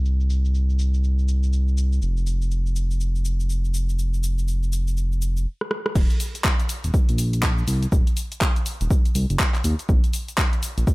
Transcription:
Already playing: analog synth bass C2
0.05 shaker
0.20 shaker
0.30 shaker
0.45 shaker
0.55 shaker
0.69 shaker
0.79 shaker
0.94 shaker
1.04 shaker
1.19 shaker
1.28 shaker
1.43 shaker
1.53 shaker
1.68 shaker
1.77 shaker
1.92 shaker
2.02 analog synth bass F1, shaker
2.17 shaker
2.27 shaker
2.42 shaker
2.51 shaker
2.66 shaker
2.76 shaker
2.91 shaker
3.00 shaker
3.15 shaker
3.25 shaker
3.40 shaker
3.50 shaker
3.65 shaker
3.74 shaker
3.89 shaker
3.99 shaker
4.14 shaker
4.23 shaker
4.38 shaker
4.48 shaker
4.63 shaker
4.73 shaker
4.88 shaker
4.97 shaker
5.12 shaker
5.22 shaker
5.37 shaker
5.61 cross-stick
5.71 cross-stick
5.86 cross-stick
5.95 analog synth bass D#1, kick, crash, shaker
6.10 closed hi-hat, shaker
6.20 open hi-hat, shaker
6.35 closed hi-hat, shaker
6.44 kick, clap, shaker
6.60 closed hi-hat, shaker
6.69 open hi-hat, shaker
6.84 analog synth bass D#1, closed hi-hat, shaker
6.94 kick, shaker
7.09 analog synth bass A#1, closed hi-hat, shaker
7.18 open hi-hat, shaker
7.33 closed hi-hat, shaker
7.43 kick, clap, shaker
7.58 shaker
7.68 analog synth bass C2, open hi-hat, shaker
7.83 closed hi-hat, shaker
7.92 analog synth bass D#1, kick, shaker
8.07 closed hi-hat, shaker
8.17 open hi-hat, shaker
8.32 closed hi-hat, shaker
8.41 kick, clap, shaker
8.56 closed hi-hat, shaker
8.66 open hi-hat, shaker
8.81 analog synth bass D#1, closed hi-hat, shaker
8.91 kick, shaker
9.05 closed hi-hat, shaker
9.15 analog synth bass C2, open hi-hat, shaker
9.30 analog synth bass F#1, closed hi-hat, shaker
9.39 kick, clap, shaker
9.54 clap, closed hi-hat, shaker
9.64 analog synth bass D#2, open hi-hat, shaker
9.79 closed hi-hat, shaker
9.89 analog synth bass A#1, kick, shaker
10.04 closed hi-hat, shaker
10.13 open hi-hat, shaker
10.28 closed hi-hat, shaker
10.38 kick, clap, shaker
10.53 closed hi-hat, shaker
10.63 open hi-hat, shaker
10.78 analog synth bass A#1, closed hi-hat, shaker
10.87 kick, shaker

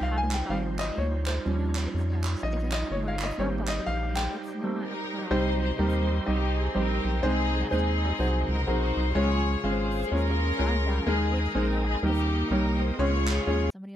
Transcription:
Already playing: grand piano F3 G3 C4 D#4, tonewheel organ G3 D#4 F4 C5
0.01 analog synth bass C2, grand piano F5
0.18 grand piano G#5
0.31 grand piano G5, clap
0.49 analog synth bass G#1, grand piano D#3 F3 G3 C4 F5
0.79 grand piano D#5, clap
0.98 analog synth bass D2, grand piano C#5
1.26 grand piano C5, clap
1.45 analog synth bass D#2, grand piano F3 G3 C#4, tonewheel organ C#5
1.75 clap
1.94 analog synth bass F2
2.24 clap
2.43 analog synth bass A#1, grand piano D#5
2.72 grand piano D#5, clap
2.91 analog synth bass G1, grand piano C#5
3.08 grand piano F5
3.19 clap
3.24 grand piano D#5
3.39 analog synth bass G#1, grand piano G3 A#3 C4 C#5, tonewheel organ G3 G4 C5
3.67 grand piano D#5, clap
3.86 analog synth bass A#1, grand piano F5
4.16 grand piano G5, clap
4.63 grand piano G3 A#3 C4
4.84 string section D#4 G4 A#4
5.31 analog synth bass C2, grand piano C3 G3 C4 D#4 G4 C5, string section D#4 G4 C5, tonewheel organ G4 C5 D#5 C6
5.61 string section C5
5.79 analog synth bass D#2, grand piano G3 C4 D#4 G4 A#4, string section D#4 G4 C5
6.26 analog synth bass C2, grand piano G3 C4 D#4 G4 D#5, string section C4 D#4 G4
6.57 string section G#4
6.75 analog synth bass A#1, grand piano G3 C4 D#4 G4 C5, string section D#4 G4 A#4
7.05 analog synth bass B1
7.23 analog synth bass C2, grand piano C3 G#3 C4 D#4 G#4 C5, string section C4 D#4 G#4, tonewheel organ G#4
7.71 analog synth bass D#2, grand piano G#3 C4 D#4 G#4 C5, string section C4 D#4 G#4
8.19 analog synth bass C2, grand piano C3 C4 D#4 F#4 G#4 C5, tonewheel organ F#5
8.48 analog synth bass C#2, string section A#4
8.67 analog synth bass B1, grand piano C4 D#4 F#4 G#4 A#4, string section D#4 F#4 C5
8.97 analog synth bass C2
9.15 analog synth bass C#2, grand piano C#3 G#3 C#4 F4 G#4 C#5, tonewheel organ C#4 G#4 F5, string section F4 G#4 C#5
9.64 analog synth bass G#1, grand piano G#3 C#4 F4 G#4 F5, string section F4 G#4 C5
10.11 analog synth bass D#2, grand piano G#3 C#4 F4 G#4 C#5, string section C#4 F4 A#4
10.59 analog synth bass C#2, grand piano G#3 C#4 F4 G#4 C#5
11.06 analog synth bass D#2, grand piano D#3 G#3 A#3 D#4 G#4 A#4, string section D#4 G#4, tonewheel organ A#4 D#5 G#5 D#6
11.55 analog synth bass A#1, grand piano G#3 A#3 D#4 G#4 C5, string section A#4
11.86 string section G#4
12.03 analog synth bass D#2, grand piano D#3 G3 A#3 D#4 G4 A#4, string section A#3 D#4 G4, tonewheel organ D#5 G5
12.51 analog synth bass C2, grand piano G3 A#3 D#4 G4 C#5, string section A#4
12.81 string section C5
12.99 analog synth bass C#2, grand piano C#3 G#3 C#4 F4 G#4 C#5, tonewheel organ C#4 G#4 F5, string section F4 G#4 C#5
13.27 clap
13.47 analog synth bass D#2, grand piano G#3 C#4 F4 G#4 C#5, string section C#5

